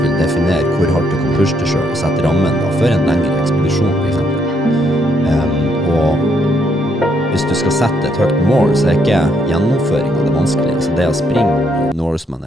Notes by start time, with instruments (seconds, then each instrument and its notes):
Already playing: ambient pad G#2 D3 C4 F4 G4 A#4, synth texture D5 D6
1.10 ambient pad G2
3.06 felt piano C4
4.26 ambient pad G#2
4.64 felt piano A#3
6.23 felt piano G#3
7.02 felt piano A#4
8.19 felt piano C5
8.59 felt piano G#3
8.99 felt piano D5
10.57 felt piano D5
11.36 felt piano A#4 F5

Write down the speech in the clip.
vil definere hvor hardt du kan pushe deg sjøl, og sette rammen da, for en lengre ekspedisjon, f.eks. Um, og hvis du skal sette et høyt mål, så er ikke gjennomføringa det vanskelige. Altså det å springe Norseman,